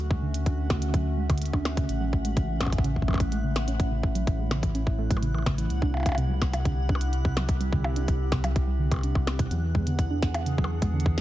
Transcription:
Already playing: detuned saw bass D2, ambient pad D3 A3 C#4 F#4 E5, synth texture F#5
0.11 synth arpeggio sound G#3, kick
0.22 synth arpeggio sound D3
0.34 closed hi-hat
0.46 synth arpeggio sound D4, kick, closed hi-hat
0.70 synth arpeggio sound C#3, kick, snare, percussion blips
0.82 closed hi-hat
0.94 synth arpeggio sound F#3, kick, closed hi-hat
1.18 synth arpeggio sound G#3
1.30 synth arpeggio sound D3, kick, closed hi-hat, percussion blips
1.38 closed hi-hat
1.42 closed hi-hat
1.46 closed hi-hat
1.53 synth arpeggio sound D4, kick, percussion blips
1.65 snare, percussion blips
1.77 synth arpeggio sound C#3, kick, closed hi-hat
1.89 detuned saw bass A1, ambient pad A2, closed hi-hat
2.01 synth arpeggio sound F#3
2.13 kick
2.25 synth arpeggio sound G#3, closed hi-hat
2.37 synth arpeggio sound C#3, kick, closed hi-hat
2.61 synth arpeggio sound C#4, kick, snare, percussion blips
2.63 ambient pad E4, percussion blips
2.65 kick, percussion blips
2.68 percussion blips
2.70 kick, closed hi-hat, percussion blips
2.78 kick
2.84 synth arpeggio sound C#3, closed hi-hat
2.96 kick
3.02 kick
3.08 synth arpeggio sound F#3, kick, percussion blips
3.11 percussion blips
3.13 kick, percussion blips
3.15 percussion blips
3.18 kick, closed hi-hat, percussion blips
3.32 synth arpeggio sound G#3, closed hi-hat
3.44 synth arpeggio sound C#3
3.56 snare, percussion blips
3.68 synth arpeggio sound C#4, closed hi-hat
3.80 kick, closed hi-hat
3.92 synth arpeggio sound C#3
4.03 kick
4.15 synth arpeggio sound F#3, closed hi-hat
4.27 kick, closed hi-hat
4.39 synth arpeggio sound G#3
4.51 synth arpeggio sound C#3, snare, percussion blips
4.63 kick, closed hi-hat
4.75 synth arpeggio sound C#4, closed hi-hat
4.87 kick
4.99 synth arpeggio sound A3
5.11 synth arpeggio sound F#3, kick, closed hi-hat
5.17 percussion blips
5.22 synth arpeggio sound C#3, closed hi-hat
5.34 synth arpeggio sound E3, percussion blips
5.38 percussion blips
5.42 synth arpeggio sound C#3, kick, percussion blips
5.46 snare, percussion blips
5.50 percussion blips
5.54 synth arpeggio sound E3, percussion blips
5.58 closed hi-hat
5.70 detuned saw bass C2, ambient pad C3, closed hi-hat
5.82 synth arpeggio sound D4, ambient pad G4, kick
5.92 ambient pad C4, percussion blips
5.97 percussion blips
6.00 percussion blips
6.03 kick, closed hi-hat, percussion blips
6.06 percussion blips
6.09 percussion blips
6.12 percussion blips
6.15 synth arpeggio sound C3, closed hi-hat, percussion blips
6.30 synth arpeggio sound F#3
6.42 kick, snare, percussion blips
6.53 synth arpeggio sound G3, closed hi-hat, percussion blips
6.65 synth arpeggio sound D3, kick, closed hi-hat
6.89 synth arpeggio sound D4, kick
6.95 percussion blips
7.01 closed hi-hat
7.13 closed hi-hat
7.25 synth arpeggio sound C3, kick
7.37 synth arpeggio sound F#3, snare, percussion blips
7.49 kick, closed hi-hat
7.61 synth arpeggio sound G3, closed hi-hat
7.72 synth arpeggio sound D3, kick
7.84 percussion blips
7.96 synth arpeggio sound D4, closed hi-hat
8.08 kick, closed hi-hat
8.32 synth arpeggio sound C3, kick, snare, percussion blips
8.44 synth arpeggio sound F#3, closed hi-hat, percussion blips
8.56 kick, closed hi-hat
8.68 synth arpeggio sound G3
8.80 synth arpeggio sound D3
8.92 kick, closed hi-hat, percussion blips
8.94 percussion blips
8.96 percussion blips
8.99 percussion blips
9.03 synth arpeggio sound D4, closed hi-hat
9.15 kick, percussion blips
9.27 snare, percussion blips
9.39 synth arpeggio sound C3, kick, closed hi-hat
9.51 detuned saw bass E2, ambient pad E3, synth arpeggio sound F#3, closed hi-hat
9.62 ambient pad B3
9.73 synth arpeggio sound G#3, ambient pad G#4, kick
9.87 synth arpeggio sound D3, closed hi-hat
9.99 ambient pad D4, kick, closed hi-hat
10.08 synth arpeggio sound D4, ambient pad F#5
10.23 kick, snare
10.34 closed hi-hat, percussion blips
10.46 synth arpeggio sound C#3, closed hi-hat
10.58 synth arpeggio sound F#3, kick
10.64 percussion blips
10.82 synth arpeggio sound G#3, kick, closed hi-hat
10.94 synth arpeggio sound D3
11.00 closed hi-hat
11.06 kick

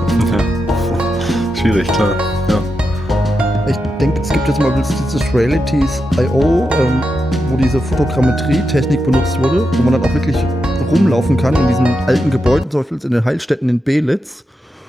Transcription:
Already playing: fingered electric bass F1, nylon-string guitar F3 A#4, upright piano F4 A#4 C#5 A#5, five-string banjo C#5
0.08 nylon-string guitar A#3, snare, shaker
0.24 shaker
0.39 fingered electric bass F1, five-string banjo D#5, kick, shaker
0.54 shaker
0.67 fingered electric bass F1, nylon-string guitar F3, upright piano F4 A#4 C#5 A#5, kick, shaker
0.84 shaker
0.98 nylon-string guitar F4, five-string banjo C#5
1.13 snare, shaker
1.29 nylon-string guitar A#3, snare, shaker
1.44 shaker
1.58 fingered electric bass F1, nylon-string guitar G#4, shaker
1.73 nylon-string guitar A#4, shaker
1.88 fingered electric bass F#1, nylon-string guitar F#3, upright piano F#4 A#4 C#5 A#5, five-string banjo A#4, shaker
2.05 shaker
2.19 five-string banjo C#5
2.33 fingered electric bass F#1, shaker
2.49 nylon-string guitar C#4, snare, shaker
2.64 shaker
2.79 fingered electric bass F1, five-string banjo D#5, kick, shaker
2.95 shaker
3.08 fingered electric bass G#1, nylon-string guitar G#2, upright piano G#4 C5 D#5 A#5, kick, snare
3.25 snare
3.39 nylon-string guitar D#4, five-string banjo F5, high tom
3.55 high tom
3.70 nylon-string guitar G#3, mid tom
3.85 mid tom
3.99 fingered electric bass C2, nylon-string guitar A#4, floor tom
4.16 floor tom
4.29 fingered electric bass C#2, nylon-string guitar C#3 G#4, upright piano D#4 C#5 G#5, five-string banjo A#4, kick, crash
4.46 shaker
4.60 nylon-string guitar D#4, five-string banjo C#5
4.75 fingered electric bass C#2, shaker
4.90 nylon-string guitar G#3, snare, shaker
5.05 shaker
5.20 fingered electric bass C#2, five-string banjo D#5, kick
5.36 shaker
5.50 fingered electric bass C#2, nylon-string guitar C#3, upright piano D#4 C#5 G#5, kick, shaker
5.66 shaker
5.81 nylon-string guitar C#4, five-string banjo C#5, kick
5.96 snare, shaker
6.10 fingered electric bass F2, nylon-string guitar G#3, snare, shaker
6.27 shaker
6.40 fingered electric bass D#2, nylon-string guitar D#3, upright piano D#4 A#4 F#5, kick
6.58 shaker
6.70 fingered electric bass D#2, nylon-string guitar D#3 A#4, five-string banjo A#4, shaker
6.88 shaker
7.00 nylon-string guitar F#4, five-string banjo C#5
7.15 fingered electric bass D#2, shaker
7.31 nylon-string guitar F#3, snare, shaker
7.47 shaker
7.62 fingered electric bass D#2, five-string banjo D#5, kick
7.78 shaker
7.91 nylon-string guitar D#3, upright piano D#4 A#4 F#5, kick, shaker
8.07 shaker
8.21 fingered electric bass D#2, nylon-string guitar D#4, five-string banjo F#5
8.37 shaker
8.53 nylon-string guitar F#3, snare, shaker
8.68 shaker
8.83 nylon-string guitar A#4
8.99 shaker
9.12 fingered electric bass F2, nylon-string guitar F3 A#4, upright piano C#4 A#4 F5, five-string banjo A#4, kick, shaker
9.28 shaker
9.43 nylon-string guitar F4, five-string banjo C#5
9.56 fingered electric bass F2, shaker
9.73 nylon-string guitar A#3, snare, shaker
9.88 shaker
10.03 fingered electric bass F2, five-string banjo D#5, kick, shaker
10.19 shaker
10.34 fingered electric bass F2, nylon-string guitar F3, upright piano C#4 A#4 F5, kick, shaker
10.49 shaker
10.64 nylon-string guitar C#4, five-string banjo C#5, kick, shaker
10.78 shaker
10.92 fingered electric bass G#2, nylon-string guitar A#3, snare, shaker
11.09 shaker
11.23 fingered electric bass F2, nylon-string guitar A#4, shaker
11.40 shaker
11.52 fingered electric bass F#2, nylon-string guitar F#3 A#4, upright piano C#4, five-string banjo C#5, kick, shaker
11.56 upright piano A#4 F5
11.64 upright piano F#5
11.71 shaker
11.85 nylon-string guitar F#4, five-string banjo D#5
11.99 fingered electric bass F#2, shaker
12.14 nylon-string guitar C#4, snare, shaker
12.30 shaker
12.45 fingered electric bass F#2, five-string banjo C#5, kick

